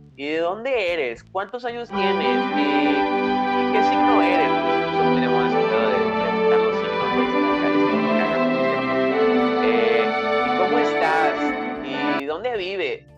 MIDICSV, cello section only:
0, 0, Header, 1, 2, 480
1, 0, Start_track
1, 0, Key_signature, 1, "major"
1, 0, Tempo, 601805
1, 1531, Time_signature, 4, 2, 24, 8
1, 6797, Tempo, 619195
1, 9645, End_track
2, 0, Start_track
2, 0, Title_t, "Cello section"
2, 0, Program_c, 0, 48
2, 1538, Note_on_c, 0, 55, 58
2, 1760, Note_off_c, 0, 55, 0
2, 1778, Note_on_c, 0, 59, 55
2, 1897, Note_off_c, 0, 59, 0
2, 1908, Note_on_c, 0, 60, 52
2, 2021, Note_on_c, 0, 62, 55
2, 2022, Note_off_c, 0, 60, 0
2, 2499, Note_off_c, 0, 62, 0
2, 2500, Note_on_c, 0, 59, 53
2, 2967, Note_off_c, 0, 59, 0
2, 2980, Note_on_c, 0, 62, 61
2, 3457, Note_off_c, 0, 62, 0
2, 3459, Note_on_c, 0, 64, 63
2, 3925, Note_off_c, 0, 64, 0
2, 3938, Note_on_c, 0, 59, 53
2, 4404, Note_off_c, 0, 59, 0
2, 4415, Note_on_c, 0, 57, 55
2, 5129, Note_off_c, 0, 57, 0
2, 5362, Note_on_c, 0, 55, 57
2, 5426, Note_off_c, 0, 55, 0
2, 5599, Note_on_c, 0, 59, 71
2, 5716, Note_off_c, 0, 59, 0
2, 5723, Note_on_c, 0, 60, 64
2, 5831, Note_on_c, 0, 62, 60
2, 5839, Note_off_c, 0, 60, 0
2, 6301, Note_off_c, 0, 62, 0
2, 6306, Note_on_c, 0, 57, 68
2, 6543, Note_on_c, 0, 59, 59
2, 6551, Note_off_c, 0, 57, 0
2, 6791, Note_off_c, 0, 59, 0
2, 6796, Note_on_c, 0, 60, 68
2, 7264, Note_off_c, 0, 60, 0
2, 7272, Note_on_c, 0, 59, 67
2, 7754, Note_on_c, 0, 57, 49
2, 7755, Note_off_c, 0, 59, 0
2, 8236, Note_on_c, 0, 59, 55
2, 8238, Note_off_c, 0, 57, 0
2, 8356, Note_off_c, 0, 59, 0
2, 8361, Note_on_c, 0, 60, 56
2, 8480, Note_off_c, 0, 60, 0
2, 8484, Note_on_c, 0, 62, 59
2, 8600, Note_off_c, 0, 62, 0
2, 8604, Note_on_c, 0, 64, 49
2, 8722, Note_off_c, 0, 64, 0
2, 8724, Note_on_c, 0, 66, 61
2, 8771, Note_off_c, 0, 66, 0
2, 8851, Note_on_c, 0, 64, 53
2, 8964, Note_off_c, 0, 64, 0
2, 8966, Note_on_c, 0, 62, 62
2, 9084, Note_off_c, 0, 62, 0
2, 9087, Note_on_c, 0, 60, 46
2, 9134, Note_off_c, 0, 60, 0
2, 9199, Note_on_c, 0, 59, 53
2, 9261, Note_off_c, 0, 59, 0
2, 9437, Note_on_c, 0, 62, 55
2, 9555, Note_off_c, 0, 62, 0
2, 9556, Note_on_c, 0, 64, 57
2, 9645, Note_off_c, 0, 64, 0
2, 9645, End_track
0, 0, End_of_file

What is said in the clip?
¿y de dónde eres? ¿Cuántos años tienes? ¿Y, ¿y qué signo eres? Porque se puso muy de moda ese pedo de preguntar los signos, güey, zodiacales, que me caga, por cierto. Eh, ¿Y cómo estás? ¿Y dónde vive?